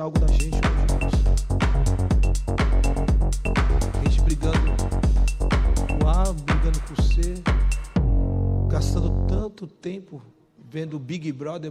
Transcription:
0.16 kick, closed hi-hat, shaker
0.28 F#1, closed hi-hat, shaker
0.40 closed hi-hat, claves, shaker
0.52 F#1, closed hi-hat, shaker
0.64 kick, snare, clap, closed hi-hat, shaker
0.77 F#1, shaker
0.89 F#1, closed hi-hat, shaker
1.01 F#1, claves, shaker
1.13 kick, open hi-hat, shaker
1.26 F#1, snare, shaker
1.37 closed hi-hat, shaker
1.50 F#1, shaker
1.62 kick, snare, clap, closed hi-hat, claves, shaker
1.74 C#2, shaker
1.86 F#1, closed hi-hat, shaker
1.99 F#1, shaker
2.11 kick, closed hi-hat, shaker
2.23 F#1, closed hi-hat, claves, shaker
2.35 closed hi-hat, shaker
2.48 F#1, shaker
2.59 kick, snare, clap, closed hi-hat, shaker
2.72 F#1, shaker
2.84 F#1, closed hi-hat, claves, shaker
2.96 F#1, shaker
3.08 kick, closed hi-hat, shaker
3.21 F#1, shaker
3.33 closed hi-hat, shaker
3.45 F#1, claves, shaker
3.57 kick, snare, clap, closed hi-hat, shaker
3.70 C#2, snare, shaker
3.81 F#1, closed hi-hat, shaker
3.94 F#1, snare, shaker
4.06 kick, closed hi-hat, claves, shaker
4.18 F#1, closed hi-hat, shaker
4.30 closed hi-hat, shaker
4.43 F#1, closed hi-hat, shaker
4.55 kick, snare, clap, closed hi-hat, shaker
4.67 F#1, claves, shaker
4.79 F#1, closed hi-hat, shaker
4.91 F#1, shaker
5.03 kick, open hi-hat, shaker
5.16 F#1, snare, shaker
5.28 closed hi-hat, claves, shaker
5.40 F#1, shaker
5.52 kick, snare, clap, closed hi-hat, shaker
5.65 C#2, shaker
5.77 F#1, closed hi-hat, shaker
5.89 F#1, claves, shaker
6.01 kick, shaker
6.13 closed hi-hat, shaker
6.25 closed hi-hat, shaker
6.38 shaker
6.50 kick, clap, claves, shaker
6.62 shaker
6.74 closed hi-hat, shaker
6.87 shaker
6.99 kick, shaker
7.11 claves, shaker
7.23 closed hi-hat, shaker
7.35 shaker
7.47 kick, clap, shaker
7.60 shaker
7.72 closed hi-hat, claves, shaker
7.84 shaker
7.96 F#1, kick, floor tom

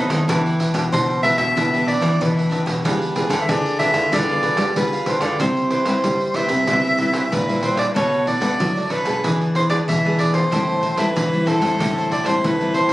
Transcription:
Already playing: F#2 D#3 A3 C4 D#4 B4
0.09 D#3 A4 B4 D#5, pandeiro
0.28 E3 B3 D4 G4 B4 E5, pandeiro
0.46 pandeiro
0.59 D4 G4 B4 E5, pandeiro
0.73 B2 D4 G4 B4 E5, pandeiro
0.92 B2 B3 D4 G4 C5, pandeiro
1.10 pandeiro
1.22 B3 D4 G4 B4 E5, pandeiro
1.38 B2 G4 B4 E5, pandeiro
1.56 B2 E3 D4 G4 B4 E5, pandeiro
1.73 B3 D4 G4 B4 E5, pandeiro
1.86 D4 G4 B4 D5 E5, pandeiro
2.01 E3 D4 G4 B4 E5, pandeiro
2.21 B2 E3 B3 D4 G4 B4, pandeiro
2.36 G4 B4 E5, pandeiro
2.50 D4 G4 B4 E5, pandeiro
2.65 B2 G4 B4 E5, pandeiro
2.84 G3 B3 D4 F4 G4 G#4 B4 F5, pandeiro
3.02 pandeiro
3.15 B3 D4 F4 G4 G#4 B4 F5, pandeiro
3.29 D3 D4 G4 B4 F5, pandeiro
3.42 E5
3.48 D3 B3 F4 G#4 D5, pandeiro
3.65 pandeiro
3.79 B3 D4 F4 G4 G#4 B4 E5 F5, pandeiro
3.93 D3 G4 B4 F5, pandeiro
4.12 D3 G3 B3 D4 F4 G4 G#4 B4 D5 F5, pandeiro
4.28 B3 F4 G4 G#4 B4 F5, pandeiro
4.42 D4 G4 B4 F5, pandeiro
4.57 G3 D4 G4 B4 F5, pandeiro
4.76 D3 G3 B3 F4 G#4 B4, pandeiro
4.93 G4 B4 F5, pandeiro
5.06 D4 G4 B4 C5 F5, pandeiro
5.21 D3 G4 B4 D5 F5, pandeiro
5.40 C3 G3 E4 G4 C5 E5, pandeiro
5.57 pandeiro
5.70 G4 B4 C5 E5, pandeiro
5.85 G3 C4 E4 G4 B4 C5 E5, pandeiro
6.04 G2 G3, pandeiro
6.20 pandeiro
6.34 G3 B3 E4 G4 B4 C5 E5, pandeiro
6.49 C3 B4 C5 E5, pandeiro
6.67 C3 G3 B3 E4 G4 B4 C5 E5, pandeiro
6.84 B4 C5 E5, pandeiro
6.97 G3 B3 E4 G4 B4 C5 E5, pandeiro
7.13 G4 B4 C5 E5, pandeiro
7.32 G2 A#2 B4, pandeiro
7.48 G3 E4 B4 C5 E5, pandeiro
7.61 G4 B4 C5 E5, pandeiro
7.76 B4 C5 D5 E5, pandeiro
7.94 B2 A3 D4 F#4 A4 B4 C#5, pandeiro
8.13 pandeiro
8.25 D4 A4 B4 D5, pandeiro
8.40 A3 B3 D4 F#4 A4 B4 D5, pandeiro
8.60 F#2 F#3, pandeiro
8.77 A3 D4 F#4, pandeiro
8.90 D4 A4 B4 D5, pandeiro
9.04 B2 B3 D4 G#4 A4 B4 D5, pandeiro
9.23 E3 E4 G#4 B4 D5, pandeiro
9.41 G#4 B4 D5, pandeiro
9.55 E4 G#4 B4 C5 D5, pandeiro
9.69 B3 D4 E4 G#4 B4 D5, pandeiro
9.88 B2 E3 E5, pandeiro
10.05 B3 D4 G#4 B4 D5, pandeiro
10.18 E4 G#4 B4 D5, pandeiro
10.33 G#4 B4 C5 D5, pandeiro
10.51 A2 G3 C4 E4 G4 C5 E5 A5, pandeiro
10.70 pandeiro
10.81 G4 C5 E5 A5, pandeiro
10.96 G3 A3 C4 E4 G4 B4 C5 E5 A5, pandeiro
11.16 E3, pandeiro
11.33 G3 C4 E4, pandeiro
11.46 G4 A4 C5 E5 A5, pandeiro
11.60 A2 G3 C4 E4 C5 E5 A5, pandeiro
11.78 A2 G3 C4 E4 G4 C5 E5 A5, pandeiro
11.96 C5 E5 A5, pandeiro
12.09 G4 C5 D5 E5 A5, pandeiro
12.23 G3 C4 E4 G4 C5 E5 A5, pandeiro
12.44 A2 E3 B4, pandeiro
12.59 G3 C4 E4 C5 E5 A5, pandeiro
12.73 G4 C5 E5 A5, pandeiro
12.88 E5 A5, pandeiro

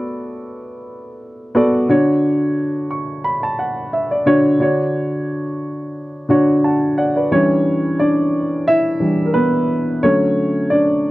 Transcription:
Already playing: B3 F#4 A4 D5
1.55 B3 F#4 A4 D5
1.89 D3 D4 F#4 C#5
2.91 C#6
3.24 B5
3.43 A5
3.59 F#5
3.93 E5
4.11 D5
4.26 D3 D4 F#4 C#5
4.60 D3 D4 F#4 C#5
6.29 D3 D4 F#4 C#5
6.64 F#5 A5
6.98 D5 F#5
7.16 B4 D5
7.31 E3 G3 C#4 D4 C#5
8.00 D4 D5
8.68 E4 E5
9.00 E3 G3 D4
9.26 A#4
9.34 B3 B4
10.03 D3 F#3 A3 C#4 C#5
10.70 D4 D5

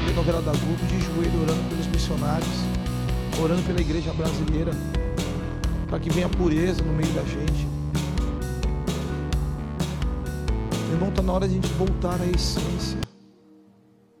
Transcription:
0.07 B1 B2 F#3 B3, kick, open hi-hat
0.31 B1 B2 F#3 B3, open hi-hat
0.53 B1 B2 F#3 E4, snare, open hi-hat
0.77 B2 F#3 F#4, open hi-hat
0.81 B1
0.90 kick
0.99 B1 B2 F#3 B3, kick, open hi-hat
1.23 B1 B2 F#3 F#4, kick, open hi-hat
1.46 B1 B2 F#3 B3, snare, open hi-hat
1.70 B1 B2 F#3 E4, open hi-hat
1.93 B1 B2 F#3, kick, open hi-hat
2.16 B1 B2 F#3 B3, open hi-hat
2.39 B1 B2 F#3 E4, snare, open hi-hat
2.61 B2 F#3 F#4, open hi-hat
2.75 kick
2.84 B1 B2 F#3 B3, kick, open hi-hat
3.07 B1 B2 F#3 F#4, kick, open hi-hat
3.30 B1 B2 F#3 B3, snare, open hi-hat
3.54 D2 B2 F#3 E4, snare
3.66 floor tom
3.78 E1 E3, kick, crash
4.01 E1
4.24 E1 G3, snare, open hi-hat
4.48 E1 D4, kick
4.70 D2 E4, open hi-hat
4.94 E1 B4, kick
5.17 E1 D4, snare, open hi-hat
5.40 E1 E4
5.63 E1 E3, kick, open hi-hat
5.88 E1
6.09 E1 G3, snare, open hi-hat
6.33 E1 D4, kick
6.56 E1 E4, open hi-hat
6.79 B1 B4, kick
7.01 B1 D4, snare, open hi-hat
7.25 C2 E4
7.47 D2 D3, kick, open hi-hat
7.71 D2
7.93 D2 F#3, snare, open hi-hat
8.17 D2 B3, kick, snare
8.39 C2 F#4, open hi-hat
8.62 D2 A4, kick
8.85 D2 B3, snare, open hi-hat
9.00 snare
9.08 D2 F#4
9.32 D2 D3, kick, open hi-hat
9.58 D2
9.77 D2 F#3, snare, open hi-hat
10.01 D2 B3, kick
10.24 D2 F#4, open hi-hat
10.48 A2 A4, kick
10.70 A2 B3, snare, open hi-hat
10.84 snare
10.92 D2 F#4
11.17 C2 C3, kick, open hi-hat
11.42 C2
11.63 C2 E3, snare, open hi-hat
11.86 C2 A3, kick
12.09 A1 E4, open hi-hat
12.33 C2 A4, kick
12.55 A3, snare, open hi-hat
12.60 C2
12.69 snare
12.79 C2 E4

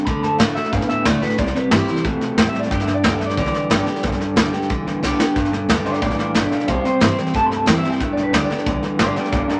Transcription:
0.05 D2 D3 A3 B5, kick, snare
0.22 F#2 D3 A3 A5, snare
0.38 A2 D3 A3 D4 F#4 F5, snare, hi-hat pedal
0.55 D3 A3 D4 F#4 E5, muted upright bass stroke, snare
0.64 snare
0.72 F#2 A2 D3 B3 F5, kick, snare
0.81 snare
0.88 D3 B3 E5, muted upright bass stroke, snare
1.05 D2 D3 A3 D4 F#4 D5, snare, hi-hat pedal
1.21 D3 A3 D4 F#4 B4, muted upright bass stroke, snare
1.30 snare
1.38 C2 C3 G3 D5, kick, snare
1.47 snare
1.55 C3 G3 B4, muted upright bass stroke, snare
1.71 G2 C3 E3 G3 C4 E4 G4, snare, hi-hat pedal
1.87 C3 G3 C4 E4, muted upright bass stroke, snare
1.96 snare
2.04 E2 B2 C3 A3, kick, snare
2.20 C2 C3 A3, snare
2.37 E2 A2 C3 G3 G5, snare, hi-hat pedal
2.49 E5
2.54 C3 G3, muted upright bass stroke, snare
2.60 D5, snare
2.71 G1 G2 D3 G5, kick, snare
2.80 E5, snare
2.87 B1 G2 D3, snare
2.94 D5
3.04 D2 G2 D3 G3 B3 G4 G5, snare, hi-hat pedal
3.14 E5
3.19 G2 D3 B3 G4, muted upright bass stroke, snare
3.26 D5, snare
3.37 B1 G2 D3 E3 D5, kick, snare
3.46 snare
3.53 G2 E3, muted upright bass stroke, snare
3.70 G1 G2 D3 G3 B3 G4, snare, hi-hat pedal
3.86 G2 D3 B3 G4, muted upright bass stroke, snare
3.96 snare
4.03 B1 G2 D3, kick, snare
4.12 snare
4.19 G2 D3, muted upright bass stroke, snare
4.36 D2 G2 D3 G3 B3 G4, snare, hi-hat pedal
4.53 G2 D3 B3 G4, muted upright bass stroke, snare
4.62 snare
4.70 B1 G2 D3 E3, kick, snare
4.86 G1 G2 E3, snare
5.02 B1 G2 D3 G3 B3 G4, snare, hi-hat pedal
5.18 G2 D3 B3 G4, muted upright bass stroke, snare
5.35 G1 G2 D3, kick, snare
5.45 snare
5.52 B1 G2 D3, snare
5.68 D2 G2 D3 G3 B3 G4, snare, hi-hat pedal
5.85 G2 D3 F4 D5, muted upright bass stroke, snare
5.94 snare
6.01 B1 G2 A2 E3 F4 D5, kick, snare
6.10 snare
6.18 G2 E3 F4 D5, muted upright bass stroke, snare
6.34 G1 G2 B2 D3 D5 F5, snare, hi-hat pedal
6.51 G2 D3 D5 F5, muted upright bass stroke, snare
6.60 snare
6.67 C2 C3 G3 C5 F5, kick, snare
6.84 C3 G3 C5, muted upright bass stroke, snare
7.00 G2 C3 E3 G3 C4 E4, snare, hi-hat pedal
7.17 C3 G3 C4 E4, muted upright bass stroke, snare
7.27 snare
7.34 E2 G2 C3 A3 A5, kick, snare
7.46 B5
7.50 C2 C3 A3, snare
7.56 A5
7.66 E2 C3 E3 G3 C4 E4 G5, snare, hi-hat pedal
7.78 E5
7.83 C3 G3 C4 E4, muted upright bass stroke, snare
7.89 G5, snare
8.00 G1 G2 D3 E5, kick, snare
8.13 B1 G2 D5
8.17 D3, snare
8.23 B4
8.32 D2 G2 D3 G3 B3 G4 D5, snare, hi-hat pedal
8.45 D5
8.49 G2 D3 B3 G4, muted upright bass stroke, snare
8.58 snare
8.66 B1 G2 D3 E3, kick, snare
8.82 G2 E3, muted upright bass stroke, snare
8.99 G1 G2 D3 G3 B3 F4 G4 D5, snare, hi-hat pedal
9.16 G2 D3 B3 F4 G4 D5, muted upright bass stroke, snare
9.24 snare
9.32 B1 G2 D3 F4 D5, kick, snare
9.48 G2 D3 D4 A#4, muted upright bass stroke, snare

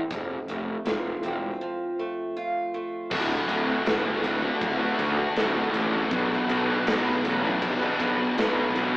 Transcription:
Already playing: A3 C4 E4 A4
0.11 F1 F2, kick, closed hi-hat
0.48 F1 A3, closed hi-hat
0.85 F1 F4, snare, closed hi-hat
1.23 E1 C4, closed hi-hat
1.61 F3
1.99 A3
2.37 F4
2.74 A3
3.11 D1 D2 A2 D3 A3 F#4, kick, crash
3.31 snare
3.48 D1 A2 D3 A3 F#4, ride
3.68 D3 A3 F#4
3.86 G1 D2 A2 D3 A3 F#4, snare, ride
4.04 D3 A3 F#4
4.23 D1 A2 D3 A3 F#4, muted distorted electric guitar stroke, ride
4.42 D3 A3 F#4, muted distorted electric guitar stroke
4.61 D1, kick, ride
4.79 D3 A3 F#4
4.98 D2 A2 D3 A3 F#4, kick, ride
5.17 D3 A3 F#4, muted distorted electric guitar stroke
5.35 D1 D2 A2 D3 A3 F#4, snare, ride
5.54 D3 A3 F#4
5.73 A1 A2 D3 A3 F#4, ride
5.92 D3 A3 F#4
6.11 B1 B2 F#3 B3 D4 F#4 B4, kick, ride
6.32 snare
6.49 B1 B3 D4 F#4 B4, ride
6.68 B3 D4 F#4 B4
6.86 B1 B2 F#3 B3 D4 F#4 B4, snare, ride
7.05 B3 D4 F#4 B4
7.24 A1 B3 D4 F#4 B4, muted distorted electric guitar stroke, ride
7.43 B3 D4 F#4 B4, muted distorted electric guitar stroke
7.62 B1, kick, ride
7.80 B3 D4 F#4 B4
8.00 B1 B3 D4 F#4 B4, kick, ride
8.18 B3 D4 F#4 B4, muted distorted electric guitar stroke
8.36 B1 B2 F#3 B3 D4 F#4 B4, snare, ride
8.56 B3 D4 F#4 B4
8.74 B1 B3 D4 F#4 B4, ride

